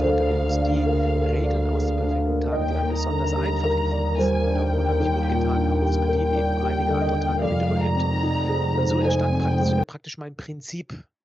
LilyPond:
<<
  \new Staff \with { instrumentName = "Violin section" } { \time 3/4 \key ees \major \tempo 4 = 73 f''2~ f''8 r8 | g''8 bes''4. aes''8 g''8~ | g''4 g''2 | f''8 bes''4. aes''8 g''8 | }
  \new Staff \with { instrumentName = "Analog synth pad" } { \time 3/4 \key ees \major <bes aes' d''>2. | <g bes bes'>2.~ | <g bes bes'>2. | <aes ees' c''>2. | }
  \new Staff \with { instrumentName = "Felt piano" } { \time 3/4 \key ees \major << { c''4 bes'4 r8 f''8 | ees''2 c''4 | bes'2 r8 ees''8 | d''2 c''4 | } \\ { \tuplet 3/2 { <d, bes>8 d8 d'8 aes'8 bes'8 d''8 aes'8 d'8 bes8 } | \tuplet 3/2 { ees,8 bes8 d8 g'8 bes'8 d''8 g8 d'8 bes8 } | \tuplet 3/2 { ees,8 bes,8 d'8 g'8 bes'8 d''8 g'8 d8 bes8 } | \tuplet 3/2 { f,8 aes8 c'8 ees'8 aes'8 c''8 ees'8 c'8 aes8 } | } >> }
  \new Staff \with { instrumentName = "Double bass" } { \clef bass \time 3/4 \key ees \major d,2. | ees,2.~ | ees,2. | f,,2. | }
>>